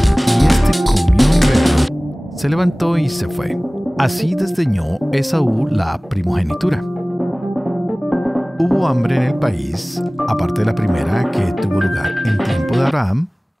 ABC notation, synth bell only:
X:1
M:4/4
L:1/16
Q:"Swing 16ths" 1/4=130
K:Dm
V:1 name="Synth bell"
z16 | z8 d' d' z6 | z6 g' z g' g' z6 | z8 d' d' z6 |
z6 g'6 z4 | z8 d' d' z6 | z6 g' z g' g' z6 |]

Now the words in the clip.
y éste comió y bebió. Se levantó y se fue. Así desdeñó Esaú la primogenitura. Hubo hambre en el país, aparte de la primera que tuvo lugar en tiempo de Abraham,